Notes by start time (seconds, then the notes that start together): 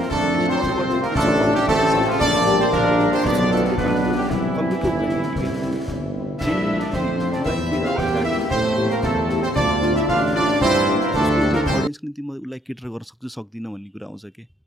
Already playing: C4
0.00 A#4
0.10 F2 A3 D4 A4, concert bass drum, snare
0.37 A3 C4 F4
0.49 C4 C5, snare
0.63 C2 C4, concert bass drum, snare
0.89 A3 C4 F4, snare
1.02 A#3 A#4, snare
1.15 A1 A3 D4 A4, concert bass drum, snare
1.42 A3 C4 F4, snare
1.54 G3 G4, snare
1.67 A1 A3 C4 A4, concert bass drum, snare
1.94 A3 C4 F4
2.07 F3 F4
2.20 A#1 A#3 D4 D5, concert bass drum, snare, crash
2.47 G3 D4 G4
2.59 C4 C5, snare
2.72 A#1 A#3 D4 A#4, concert bass drum, snare
2.99 G3 D4 G4, snare
3.12 C4 C5, snare
3.24 B1 B3 D4 D5, concert bass drum, snare
3.51 G3 A3 D4 F4 A4, snare
3.65 snare
3.77 B1 B3 D4 B4, concert bass drum, snare
4.04 G3 D4 F4
4.17 G3 G4
4.29 C2 E3 E4, concert bass drum, snare
4.57 G3 C4 E4
4.70 snare
4.83 G1, concert bass drum, snare
5.09 G3 C4 E4, snare
5.23 snare
5.35 C2, concert bass drum, snare
5.62 G3 C4 E4
5.88 G1, concert bass drum, snare
6.15 G3 C4 E4
6.40 A#1 D4 E4 E5, concert bass drum, snare, crash
6.67 A3 D4 F4
6.79 D4 D5, snare
6.93 F2 C4 C5, concert bass drum, snare
7.19 A3 D4 F4, snare
7.32 D4 D5, snare
7.45 E2 E4 E5, concert bass drum, snare
7.72 A#3 E4 G4, snare
7.85 F4 F5, snare
7.97 E2 A#3 G4 G5, concert bass drum, snare
8.24 A#3 E4 G4 E5
8.50 A2 A3 C4 C5, concert bass drum, snare
8.77 A3 E4 G4
8.90 A#3 A#4, snare
9.03 E2 A3 C4 A4, concert bass drum, snare
9.29 A3 E4 G4, snare
9.43 C4 C5, snare
9.55 D2 D4 F4 D5, concert bass drum, snare
9.82 A3 D4 F4, snare
9.95 E4 E5, snare
10.08 A1 D4 F4 F5, concert bass drum, snare
10.35 A3 D4 F4 D5
10.61 G2 C4 E4 C5, concert bass drum, snare, crash
10.87 A#3 D4 G4
11.01 A#3 A#4, snare
11.13 D2 A3 D4 A4, concert bass drum, snare
11.40 A#3 D4 G4, snare
11.53 A#3 A#4, snare
11.66 C2 C4 C5, concert bass drum, snare